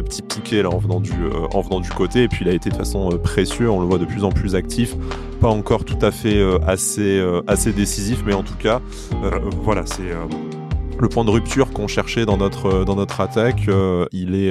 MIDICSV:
0, 0, Header, 1, 6, 480
1, 0, Start_track
1, 0, Tempo, 800000
1, 668, Time_signature, 4, 2, 24, 8
1, 8287, End_track
2, 0, Start_track
2, 0, Title_t, "Clean electric guitar"
2, 0, Program_c, 0, 27
2, 186, Note_on_c, 0, 58, 84
2, 190, Note_on_c, 0, 60, 68
2, 193, Note_on_c, 0, 67, 76
2, 310, Note_off_c, 0, 58, 0
2, 311, Note_off_c, 0, 60, 0
2, 311, Note_off_c, 0, 67, 0
2, 665, Note_on_c, 0, 56, 108
2, 667, Note_on_c, 0, 63, 97
2, 671, Note_on_c, 0, 67, 101
2, 790, Note_off_c, 0, 56, 0
2, 790, Note_off_c, 0, 63, 0
2, 790, Note_off_c, 0, 67, 0
2, 2107, Note_on_c, 0, 58, 86
2, 2109, Note_on_c, 0, 62, 70
2, 2113, Note_on_c, 0, 68, 78
2, 2231, Note_off_c, 0, 58, 0
2, 2231, Note_off_c, 0, 62, 0
2, 2231, Note_off_c, 0, 68, 0
2, 2345, Note_on_c, 0, 67, 87
2, 2347, Note_on_c, 0, 63, 81
2, 2350, Note_on_c, 0, 60, 89
2, 2733, Note_off_c, 0, 60, 0
2, 2733, Note_off_c, 0, 63, 0
2, 2734, Note_off_c, 0, 67, 0
2, 4505, Note_on_c, 0, 56, 109
2, 4508, Note_on_c, 0, 63, 96
2, 4510, Note_on_c, 0, 65, 87
2, 4513, Note_on_c, 0, 67, 103
2, 4689, Note_off_c, 0, 56, 0
2, 4689, Note_off_c, 0, 63, 0
2, 4689, Note_off_c, 0, 67, 0
2, 4690, Note_off_c, 0, 65, 0
2, 4870, Note_on_c, 0, 67, 97
2, 4871, Note_on_c, 0, 65, 81
2, 4874, Note_on_c, 0, 63, 66
2, 4876, Note_on_c, 0, 56, 75
2, 5050, Note_off_c, 0, 56, 0
2, 5050, Note_off_c, 0, 63, 0
2, 5050, Note_off_c, 0, 65, 0
2, 5050, Note_off_c, 0, 67, 0
2, 5466, Note_on_c, 0, 58, 89
2, 5468, Note_on_c, 0, 62, 68
2, 5472, Note_on_c, 0, 65, 66
2, 5475, Note_on_c, 0, 68, 81
2, 5889, Note_off_c, 0, 58, 0
2, 5889, Note_off_c, 0, 62, 0
2, 5889, Note_off_c, 0, 65, 0
2, 5890, Note_off_c, 0, 68, 0
2, 6183, Note_on_c, 0, 70, 107
2, 6187, Note_on_c, 0, 67, 84
2, 6189, Note_on_c, 0, 63, 72
2, 6190, Note_on_c, 0, 60, 82
2, 6667, Note_off_c, 0, 60, 0
2, 6667, Note_off_c, 0, 63, 0
2, 6667, Note_off_c, 0, 67, 0
2, 6667, Note_off_c, 0, 70, 0
2, 6786, Note_on_c, 0, 72, 89
2, 6789, Note_on_c, 0, 67, 86
2, 6792, Note_on_c, 0, 63, 77
2, 6793, Note_on_c, 0, 60, 75
2, 6968, Note_off_c, 0, 60, 0
2, 6968, Note_off_c, 0, 67, 0
2, 6968, Note_off_c, 0, 72, 0
2, 6969, Note_off_c, 0, 63, 0
2, 7385, Note_on_c, 0, 60, 86
2, 7388, Note_on_c, 0, 67, 74
2, 7391, Note_on_c, 0, 68, 78
2, 7393, Note_on_c, 0, 70, 83
2, 7809, Note_off_c, 0, 60, 0
2, 7809, Note_off_c, 0, 67, 0
2, 7809, Note_off_c, 0, 68, 0
2, 7809, Note_off_c, 0, 70, 0
2, 8287, End_track
3, 0, Start_track
3, 0, Title_t, "FM electric piano"
3, 0, Program_c, 1, 5
3, 0, Control_c, 1, 64, 127
3, 0, Note_on_c, 1, 48, 79
3, 0, Note_on_c, 1, 56, 75
3, 0, Note_on_c, 1, 58, 72
3, 0, Note_on_c, 1, 67, 87
3, 617, Note_off_c, 1, 48, 0
3, 619, Note_off_c, 1, 56, 0
3, 623, Note_off_c, 1, 58, 0
3, 626, Note_off_c, 1, 67, 0
3, 661, Note_on_c, 1, 53, 74
3, 667, Note_on_c, 1, 56, 70
3, 674, Note_on_c, 1, 63, 69
3, 676, Control_c, 1, 64, 0
3, 680, Note_on_c, 1, 79, 89
3, 765, Control_c, 1, 64, 127
3, 1577, Note_off_c, 1, 53, 0
3, 1581, Note_off_c, 1, 56, 0
3, 1584, Note_off_c, 1, 63, 0
3, 1587, Note_off_c, 1, 79, 0
3, 1618, Note_on_c, 1, 53, 82
3, 1624, Note_on_c, 1, 58, 72
3, 1631, Note_on_c, 1, 62, 76
3, 1636, Control_c, 1, 64, 0
3, 1636, Note_on_c, 1, 68, 91
3, 1728, Control_c, 1, 64, 127
3, 2296, Note_off_c, 1, 53, 0
3, 2299, Note_off_c, 1, 58, 0
3, 2303, Note_off_c, 1, 62, 0
3, 2305, Note_off_c, 1, 68, 0
3, 2337, Note_on_c, 1, 51, 92
3, 2343, Note_on_c, 1, 58, 82
3, 2348, Note_on_c, 1, 60, 85
3, 2354, Note_on_c, 1, 67, 101
3, 2356, Control_c, 1, 64, 0
3, 2445, Control_c, 1, 64, 127
3, 3495, Note_off_c, 1, 51, 0
3, 3499, Note_off_c, 1, 58, 0
3, 3501, Note_off_c, 1, 60, 0
3, 3504, Note_off_c, 1, 67, 0
3, 3540, Note_on_c, 1, 48, 78
3, 3546, Note_on_c, 1, 56, 71
3, 3552, Note_on_c, 1, 58, 74
3, 3556, Control_c, 1, 64, 0
3, 3559, Note_on_c, 1, 67, 88
3, 3655, Control_c, 1, 64, 127
3, 4457, Note_off_c, 1, 48, 0
3, 4460, Note_off_c, 1, 56, 0
3, 4463, Note_off_c, 1, 58, 0
3, 4467, Note_off_c, 1, 67, 0
3, 4501, Note_on_c, 1, 53, 79
3, 4506, Note_on_c, 1, 56, 71
3, 4512, Note_on_c, 1, 63, 74
3, 4514, Control_c, 1, 64, 0
3, 4518, Note_on_c, 1, 67, 83
3, 4621, Control_c, 1, 64, 127
3, 5417, Note_off_c, 1, 53, 0
3, 5420, Note_off_c, 1, 56, 0
3, 5423, Note_off_c, 1, 63, 0
3, 5426, Note_off_c, 1, 67, 0
3, 5460, Note_on_c, 1, 53, 78
3, 5466, Note_on_c, 1, 58, 77
3, 5472, Note_on_c, 1, 62, 75
3, 5475, Control_c, 1, 64, 0
3, 5479, Note_on_c, 1, 68, 86
3, 5575, Control_c, 1, 64, 127
3, 6137, Note_off_c, 1, 53, 0
3, 6140, Note_off_c, 1, 58, 0
3, 6143, Note_off_c, 1, 62, 0
3, 6146, Note_off_c, 1, 68, 0
3, 6177, Note_on_c, 1, 51, 94
3, 6184, Note_on_c, 1, 58, 86
3, 6190, Note_on_c, 1, 60, 86
3, 6195, Note_on_c, 1, 67, 102
3, 6196, Control_c, 1, 64, 0
3, 6305, Control_c, 1, 64, 127
3, 7336, Note_off_c, 1, 51, 0
3, 7339, Note_off_c, 1, 58, 0
3, 7342, Note_off_c, 1, 60, 0
3, 7345, Note_off_c, 1, 67, 0
3, 7378, Note_on_c, 1, 48, 85
3, 7383, Note_on_c, 1, 56, 76
3, 7390, Note_on_c, 1, 58, 77
3, 7395, Note_on_c, 1, 79, 95
3, 7396, Control_c, 1, 64, 0
3, 7490, Control_c, 1, 64, 127
3, 8287, Note_off_c, 1, 48, 0
3, 8287, Note_off_c, 1, 56, 0
3, 8287, Note_off_c, 1, 58, 0
3, 8287, Note_off_c, 1, 79, 0
3, 8287, End_track
4, 0, Start_track
4, 0, Title_t, "FM bass"
4, 0, Program_c, 2, 39
4, 427, Note_on_c, 2, 44, 94
4, 630, Note_off_c, 2, 44, 0
4, 667, Note_on_c, 2, 29, 99
4, 999, Note_off_c, 2, 29, 0
4, 1029, Note_on_c, 2, 29, 83
4, 1598, Note_off_c, 2, 29, 0
4, 1626, Note_on_c, 2, 34, 82
4, 1830, Note_off_c, 2, 34, 0
4, 1867, Note_on_c, 2, 29, 85
4, 2318, Note_off_c, 2, 29, 0
4, 2586, Note_on_c, 2, 27, 95
4, 2919, Note_off_c, 2, 27, 0
4, 2951, Note_on_c, 2, 27, 86
4, 3518, Note_off_c, 2, 27, 0
4, 3788, Note_on_c, 2, 32, 86
4, 3891, Note_off_c, 2, 32, 0
4, 3911, Note_on_c, 2, 39, 95
4, 4010, Note_off_c, 2, 39, 0
4, 4508, Note_on_c, 2, 29, 98
4, 4840, Note_off_c, 2, 29, 0
4, 4870, Note_on_c, 2, 29, 84
4, 5438, Note_off_c, 2, 29, 0
4, 5468, Note_on_c, 2, 34, 84
4, 5671, Note_off_c, 2, 34, 0
4, 5708, Note_on_c, 2, 29, 85
4, 6159, Note_off_c, 2, 29, 0
4, 6427, Note_on_c, 2, 27, 98
4, 6759, Note_off_c, 2, 27, 0
4, 6789, Note_on_c, 2, 27, 85
4, 7357, Note_off_c, 2, 27, 0
4, 7627, Note_on_c, 2, 32, 87
4, 7731, Note_off_c, 2, 32, 0
4, 8105, Note_on_c, 2, 44, 93
4, 8287, Note_off_c, 2, 44, 0
4, 8287, End_track
5, 0, Start_track
5, 0, Title_t, "Muted clean electric guitar strokes"
5, 70, Note_on_c, 9, 29, 104
5, 130, Note_off_c, 9, 29, 0
5, 427, Note_on_c, 9, 29, 31
5, 487, Note_off_c, 9, 29, 0
5, 908, Note_on_c, 9, 29, 31
5, 968, Note_off_c, 9, 29, 0
5, 1031, Note_on_c, 9, 29, 78
5, 1091, Note_off_c, 9, 29, 0
5, 1390, Note_on_c, 9, 29, 89
5, 1450, Note_off_c, 9, 29, 0
5, 1510, Note_on_c, 9, 29, 30
5, 1570, Note_off_c, 9, 29, 0
5, 1749, Note_on_c, 9, 29, 31
5, 1809, Note_off_c, 9, 29, 0
5, 1990, Note_on_c, 9, 29, 112
5, 2050, Note_off_c, 9, 29, 0
5, 2826, Note_on_c, 9, 29, 28
5, 2886, Note_off_c, 9, 29, 0
5, 2948, Note_on_c, 9, 29, 88
5, 3008, Note_off_c, 9, 29, 0
5, 3068, Note_on_c, 9, 29, 30
5, 3128, Note_off_c, 9, 29, 0
5, 3309, Note_on_c, 9, 29, 88
5, 3369, Note_off_c, 9, 29, 0
5, 3431, Note_on_c, 9, 29, 31
5, 3491, Note_off_c, 9, 29, 0
5, 3672, Note_on_c, 9, 29, 34
5, 3732, Note_off_c, 9, 29, 0
5, 3909, Note_on_c, 9, 29, 116
5, 3969, Note_off_c, 9, 29, 0
5, 5229, Note_on_c, 9, 29, 34
5, 5289, Note_off_c, 9, 29, 0
5, 7145, Note_on_c, 9, 29, 33
5, 7205, Note_off_c, 9, 29, 0
5, 8226, Note_on_c, 9, 29, 96
5, 8286, Note_off_c, 9, 29, 0
5, 8287, End_track
6, 0, Start_track
6, 0, Title_t, "Drums"
6, 70, Note_on_c, 9, 42, 51
6, 130, Note_off_c, 9, 42, 0
6, 186, Note_on_c, 9, 39, 111
6, 186, Note_on_c, 9, 42, 50
6, 246, Note_off_c, 9, 39, 0
6, 246, Note_off_c, 9, 42, 0
6, 311, Note_on_c, 9, 42, 24
6, 371, Note_off_c, 9, 42, 0
6, 427, Note_on_c, 9, 42, 85
6, 428, Note_on_c, 9, 36, 55
6, 487, Note_off_c, 9, 42, 0
6, 488, Note_off_c, 9, 36, 0
6, 552, Note_on_c, 9, 42, 50
6, 612, Note_off_c, 9, 42, 0
6, 668, Note_on_c, 9, 36, 112
6, 670, Note_on_c, 9, 42, 50
6, 728, Note_off_c, 9, 36, 0
6, 730, Note_off_c, 9, 42, 0
6, 792, Note_on_c, 9, 42, 26
6, 852, Note_off_c, 9, 42, 0
6, 908, Note_on_c, 9, 42, 90
6, 968, Note_off_c, 9, 42, 0
6, 1031, Note_on_c, 9, 42, 48
6, 1091, Note_off_c, 9, 42, 0
6, 1148, Note_on_c, 9, 39, 114
6, 1148, Note_on_c, 9, 42, 52
6, 1208, Note_off_c, 9, 39, 0
6, 1208, Note_off_c, 9, 42, 0
6, 1269, Note_on_c, 9, 42, 24
6, 1329, Note_off_c, 9, 42, 0
6, 1386, Note_on_c, 9, 42, 86
6, 1446, Note_off_c, 9, 42, 0
6, 1509, Note_on_c, 9, 42, 51
6, 1569, Note_off_c, 9, 42, 0
6, 1627, Note_on_c, 9, 36, 109
6, 1628, Note_on_c, 9, 42, 49
6, 1687, Note_off_c, 9, 36, 0
6, 1688, Note_off_c, 9, 42, 0
6, 1752, Note_on_c, 9, 42, 26
6, 1812, Note_off_c, 9, 42, 0
6, 1868, Note_on_c, 9, 42, 84
6, 1928, Note_off_c, 9, 42, 0
6, 1990, Note_on_c, 9, 42, 50
6, 2050, Note_off_c, 9, 42, 0
6, 2107, Note_on_c, 9, 39, 112
6, 2107, Note_on_c, 9, 42, 52
6, 2167, Note_off_c, 9, 39, 0
6, 2167, Note_off_c, 9, 42, 0
6, 2231, Note_on_c, 9, 42, 25
6, 2291, Note_off_c, 9, 42, 0
6, 2348, Note_on_c, 9, 42, 89
6, 2408, Note_off_c, 9, 42, 0
6, 2473, Note_on_c, 9, 42, 50
6, 2533, Note_off_c, 9, 42, 0
6, 2586, Note_on_c, 9, 36, 111
6, 2588, Note_on_c, 9, 42, 53
6, 2646, Note_off_c, 9, 36, 0
6, 2648, Note_off_c, 9, 42, 0
6, 2712, Note_on_c, 9, 42, 26
6, 2772, Note_off_c, 9, 42, 0
6, 2827, Note_on_c, 9, 42, 94
6, 2887, Note_off_c, 9, 42, 0
6, 2951, Note_on_c, 9, 42, 53
6, 3011, Note_off_c, 9, 42, 0
6, 3069, Note_on_c, 9, 39, 122
6, 3069, Note_on_c, 9, 42, 56
6, 3129, Note_off_c, 9, 39, 0
6, 3129, Note_off_c, 9, 42, 0
6, 3193, Note_on_c, 9, 42, 26
6, 3253, Note_off_c, 9, 42, 0
6, 3307, Note_on_c, 9, 42, 93
6, 3367, Note_off_c, 9, 42, 0
6, 3430, Note_on_c, 9, 42, 54
6, 3490, Note_off_c, 9, 42, 0
6, 3546, Note_on_c, 9, 42, 51
6, 3547, Note_on_c, 9, 36, 112
6, 3606, Note_off_c, 9, 42, 0
6, 3607, Note_off_c, 9, 36, 0
6, 3668, Note_on_c, 9, 42, 28
6, 3728, Note_off_c, 9, 42, 0
6, 3785, Note_on_c, 9, 42, 91
6, 3788, Note_on_c, 9, 36, 93
6, 3845, Note_off_c, 9, 42, 0
6, 3848, Note_off_c, 9, 36, 0
6, 3908, Note_on_c, 9, 42, 51
6, 3968, Note_off_c, 9, 42, 0
6, 4508, Note_on_c, 9, 36, 117
6, 4508, Note_on_c, 9, 42, 55
6, 4508, Note_on_c, 9, 49, 102
6, 4568, Note_off_c, 9, 36, 0
6, 4568, Note_off_c, 9, 42, 0
6, 4568, Note_off_c, 9, 49, 0
6, 4632, Note_on_c, 9, 42, 29
6, 4692, Note_off_c, 9, 42, 0
6, 4750, Note_on_c, 9, 42, 99
6, 4810, Note_off_c, 9, 42, 0
6, 4874, Note_on_c, 9, 42, 53
6, 4934, Note_off_c, 9, 42, 0
6, 4992, Note_on_c, 9, 39, 126
6, 4992, Note_on_c, 9, 42, 57
6, 5052, Note_off_c, 9, 39, 0
6, 5052, Note_off_c, 9, 42, 0
6, 5114, Note_on_c, 9, 42, 27
6, 5174, Note_off_c, 9, 42, 0
6, 5231, Note_on_c, 9, 42, 96
6, 5291, Note_off_c, 9, 42, 0
6, 5354, Note_on_c, 9, 42, 53
6, 5414, Note_off_c, 9, 42, 0
6, 5468, Note_on_c, 9, 36, 121
6, 5470, Note_on_c, 9, 42, 54
6, 5528, Note_off_c, 9, 36, 0
6, 5530, Note_off_c, 9, 42, 0
6, 5592, Note_on_c, 9, 42, 29
6, 5652, Note_off_c, 9, 42, 0
6, 5709, Note_on_c, 9, 42, 97
6, 5769, Note_off_c, 9, 42, 0
6, 5832, Note_on_c, 9, 42, 55
6, 5892, Note_off_c, 9, 42, 0
6, 5949, Note_on_c, 9, 39, 121
6, 5949, Note_on_c, 9, 42, 54
6, 6009, Note_off_c, 9, 39, 0
6, 6009, Note_off_c, 9, 42, 0
6, 6072, Note_on_c, 9, 42, 28
6, 6132, Note_off_c, 9, 42, 0
6, 6190, Note_on_c, 9, 42, 97
6, 6250, Note_off_c, 9, 42, 0
6, 6312, Note_on_c, 9, 42, 58
6, 6372, Note_off_c, 9, 42, 0
6, 6427, Note_on_c, 9, 36, 125
6, 6429, Note_on_c, 9, 42, 52
6, 6487, Note_off_c, 9, 36, 0
6, 6489, Note_off_c, 9, 42, 0
6, 6553, Note_on_c, 9, 42, 28
6, 6613, Note_off_c, 9, 42, 0
6, 6667, Note_on_c, 9, 42, 98
6, 6727, Note_off_c, 9, 42, 0
6, 6792, Note_on_c, 9, 42, 56
6, 6852, Note_off_c, 9, 42, 0
6, 6910, Note_on_c, 9, 39, 123
6, 6910, Note_on_c, 9, 42, 60
6, 6970, Note_off_c, 9, 39, 0
6, 6970, Note_off_c, 9, 42, 0
6, 7031, Note_on_c, 9, 42, 27
6, 7091, Note_off_c, 9, 42, 0
6, 7150, Note_on_c, 9, 42, 95
6, 7210, Note_off_c, 9, 42, 0
6, 7273, Note_on_c, 9, 42, 57
6, 7333, Note_off_c, 9, 42, 0
6, 7386, Note_on_c, 9, 36, 125
6, 7389, Note_on_c, 9, 42, 57
6, 7446, Note_off_c, 9, 36, 0
6, 7449, Note_off_c, 9, 42, 0
6, 7511, Note_on_c, 9, 42, 29
6, 7571, Note_off_c, 9, 42, 0
6, 7626, Note_on_c, 9, 36, 100
6, 7627, Note_on_c, 9, 42, 97
6, 7686, Note_off_c, 9, 36, 0
6, 7687, Note_off_c, 9, 42, 0
6, 7752, Note_on_c, 9, 42, 56
6, 7812, Note_off_c, 9, 42, 0
6, 7868, Note_on_c, 9, 39, 124
6, 7868, Note_on_c, 9, 42, 54
6, 7928, Note_off_c, 9, 39, 0
6, 7928, Note_off_c, 9, 42, 0
6, 7990, Note_on_c, 9, 42, 27
6, 8050, Note_off_c, 9, 42, 0
6, 8106, Note_on_c, 9, 36, 58
6, 8107, Note_on_c, 9, 42, 97
6, 8166, Note_off_c, 9, 36, 0
6, 8167, Note_off_c, 9, 42, 0
6, 8230, Note_on_c, 9, 42, 57
6, 8287, Note_off_c, 9, 42, 0
6, 8287, End_track
0, 0, End_of_file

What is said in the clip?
petit piqué là en venant du, en venant du côté. Et puis il a été de façon précieux, on le voit de plus en plus actif, pas encore tout à fait assez, assez décisif, mais en tout cas, voilà, c'est le point de rupture qu'on cherchait dans notre euh, dans notre attaque, euh, il est